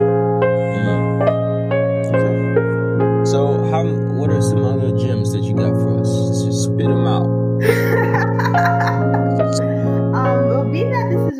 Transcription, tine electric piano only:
0.00 0.68 A#2 medium
0.00 0.68 F3 medium
0.00 0.69 C#4 medium
0.00 0.70 G#4 medium
0.00 0.08 B4 medium
0.00 0.24 F5 soft
0.00 0.23 G#5 medium
0.08 0.74 C5 medium
0.82 1.83 A#2 medium
0.82 1.84 F3 medium
0.82 1.85 C#4 medium
0.86 1.85 G#4 medium
0.86 1.86 D#5 medium
2.10 2.94 A#2 medium
2.10 2.95 F3 medium
2.10 2.97 C#4 medium
2.10 2.98 G#4 medium
2.15 2.99 C5 medium
2.95 4.04 A#2 medium
2.95 4.05 F3 medium
2.95 4.05 C#4 medium
2.95 4.06 G#4 medium
3.00 4.06 C5 medium
4.24 4.34 G#2 medium
4.24 5.27 F3 medium
4.24 5.27 C#4 medium
4.24 5.28 G#4 medium
4.29 5.29 A#2 medium
4.29 5.28 C5 medium
5.53 6.55 A#2 medium
5.53 6.55 F3 medium
5.53 6.56 C#4 medium
5.53 6.57 G#4 medium
5.58 6.57 C#5 medium
6.82 7.53 A#2 medium
6.82 7.54 F3 medium
6.82 7.54 C#4 medium
6.82 7.55 G#4 medium
6.86 7.55 C5 medium
7.68 8.69 A#2 medium
7.68 8.70 F3 medium
7.68 8.71 C#4 medium
7.68 8.71 G#4 medium
7.72 8.72 C#5 medium
8.97 9.81 A#2 medium
8.97 9.82 F3 medium
8.97 9.07 C4 medium
8.97 9.84 G#4 medium
9.01 9.85 D#5 medium
9.06 9.83 C#4 medium
9.82 10.90 A#2 medium
9.82 10.91 F3 medium
9.82 10.91 C#4 medium
9.82 10.92 G#4 medium
9.87 10.93 C#5 medium
11.11 11.31 A#2 medium
11.11 11.31 F3 medium
11.11 11.31 C#4 medium
11.11 11.31 G#4 medium
11.16 11.31 A#4 medium

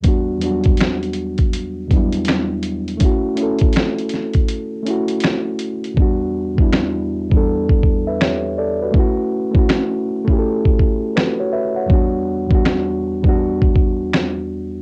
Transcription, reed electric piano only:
0.01 0.33 E2 medium
0.01 0.34 G3 medium
0.01 0.35 B3 medium
0.07 0.36 D4 medium
0.07 0.37 F#4 medium
0.38 1.53 E2 medium
0.38 0.49 F#3 soft
0.42 1.55 B3 medium
0.42 1.56 D4 medium
0.42 1.57 F#4 medium
0.47 1.57 G3 medium
1.88 2.76 E2 medium
1.88 1.98 F#3 medium
1.92 2.78 B3 medium
1.92 2.79 D4 medium
1.92 2.80 E4 medium
1.96 2.80 G3 medium
2.97 3.30 A3 medium
2.97 3.31 C#4 medium
3.03 3.32 E4 medium
3.03 3.33 F#4 medium
3.35 4.49 A3 medium
3.35 4.51 C#4 medium
3.40 4.52 E4 medium
3.40 4.53 A4 medium
4.82 5.71 A3 medium
4.82 5.73 C#4 medium
4.88 5.74 E4 medium
4.88 5.75 F#4 medium
5.94 6.39 E2 medium
5.94 6.40 G3 medium
5.98 6.41 B3 medium
5.98 6.42 D4 medium
5.98 6.43 F#4 medium
6.55 7.08 E2 medium
6.55 7.09 G3 medium
6.55 7.10 B3 medium
6.60 7.10 D4 medium
6.60 7.11 E4 medium
7.29 8.43 E2 medium
7.29 8.44 G3 medium
7.29 8.44 B3 medium
7.35 8.46 D4 medium
7.35 7.85 A4 medium
8.07 8.20 B4 medium
8.07 8.19 E5 medium
8.21 8.56 G4 medium
8.21 8.55 C#5 medium
8.58 8.80 A4 medium
8.58 8.80 D5 medium
8.82 8.98 F#4 medium
8.82 9.16 B4 soft
8.91 9.36 A3 medium
8.91 9.37 C#4 medium
8.97 9.39 E4 medium
8.97 9.40 F#4 medium
9.51 10.04 A3 medium
9.51 10.05 C#4 medium
9.56 10.07 E4 medium
9.56 10.08 F#4 medium
10.25 11.39 A3 medium
10.25 11.40 C#4 medium
10.30 11.41 E4 medium
10.30 10.35 G4 medium
10.39 11.21 A4 medium
11.16 11.38 F#4 medium
11.16 11.38 B4 medium
11.40 11.53 F#4 medium
11.40 11.52 C#5 medium
11.53 11.75 B4 medium
11.53 11.75 E5 medium
11.76 12.12 C#5 medium
11.76 12.11 F#5 medium
11.86 12.32 E2 medium
11.86 12.33 G3 medium
11.86 12.33 B3 medium
11.92 12.35 D4 medium
11.92 12.35 F#4 medium
12.47 13.00 E2 medium
12.47 13.01 G3 medium
12.47 13.02 B3 medium
12.53 13.03 D4 medium
12.53 13.04 F#4 medium
13.21 14.35 E2 medium
13.21 14.36 G3 medium
13.21 14.37 B3 medium
13.27 14.38 D4 medium
13.27 14.39 F#4 loud

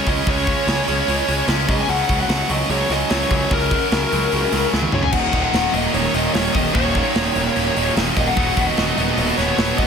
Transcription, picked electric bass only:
0.07 0.20 C#2 loud
0.27 0.52 C#2 medium
0.67 0.80 C#2 medium
0.88 1.01 C#2 loud
1.08 1.21 C#2 medium
1.28 1.41 C#2 medium
1.48 1.68 C#2 loud
1.69 1.81 C#2 loud
1.88 2.01 C#2 loud
2.09 2.22 C#2 loud
2.29 2.42 C#2 medium
2.49 2.62 C#2 loud
2.69 2.82 C#2 medium
2.89 3.02 C#2 medium
3.11 3.23 C#2 medium
3.31 3.43 C#2 loud
3.51 3.76 C#2 loud
3.92 4.04 C#2 medium
4.12 4.25 C#2 medium
4.33 4.45 C#2 medium
4.52 4.65 C#2 medium
4.73 4.85 C#2 medium
4.93 5.06 C#2 loud
5.13 5.26 D#1 medium
5.33 5.46 D#1 medium
5.53 5.66 D#1 medium
5.74 5.86 D#1 medium
5.94 6.06 D#1 loud
6.14 6.27 D#1 medium
6.35 6.47 D#1 medium
6.55 6.67 D#1 loud
6.75 7.00 D#1 medium
7.16 7.28 D#1 medium
7.35 7.48 D#1 loud
7.56 7.69 D#1 medium
7.77 7.89 D#1 medium
7.96 8.09 D#1 medium
8.17 8.29 D#1 loud
8.37 8.50 D#1 medium
8.57 8.70 D#1 medium
8.78 8.90 D#1 loud
8.98 9.10 D#1 loud
9.17 9.30 D#1 loud
9.38 9.50 D#1 medium
9.58 9.71 D#1 medium
9.78 9.86 D#1 loud

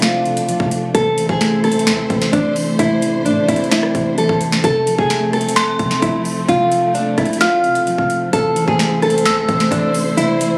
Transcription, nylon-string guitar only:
0.03 0.91 F4 medium
0.95 1.27 A4 loud
1.30 1.62 G#4 medium
1.64 2.29 A4 medium
2.33 2.52 D4 medium
2.79 3.23 E4 loud
3.25 3.45 D4 medium
3.49 3.68 E4 medium
3.72 4.15 E4 medium
4.18 4.37 A4 medium
4.64 4.97 A4 loud
4.98 5.31 G#4 medium
5.34 5.99 A4 medium
6.02 6.22 E4 medium
6.49 6.92 F4 loud
6.94 7.14 D4 medium
7.18 7.37 E4 medium
7.41 8.29 F4 medium
8.33 8.66 A4 loud
8.68 9.00 G#4 medium
9.03 9.68 A4 medium
9.71 9.91 D4 medium
10.17 10.58 E4 loud

